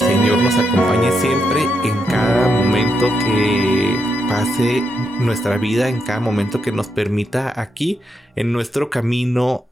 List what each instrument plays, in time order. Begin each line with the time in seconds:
Already playing: grand piano F#2 B3 F#4 D5, cello B3, viola C#5, violin B5
0.19 viola B4
0.76 grand piano F#2 A#3 F#4 E5, cello C#4, viola A#4, violin C#6
2.06 grand piano B1, cello B3, viola D4, violin B5
2.15 grand piano B2
2.22 grand piano B3
2.29 grand piano F#4
2.35 grand piano D5
2.43 grand piano F#5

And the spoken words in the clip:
Señor nos acompañe siempre en cada momento que pase nuestra vida, en cada momento que nos permita aquí en nuestro camino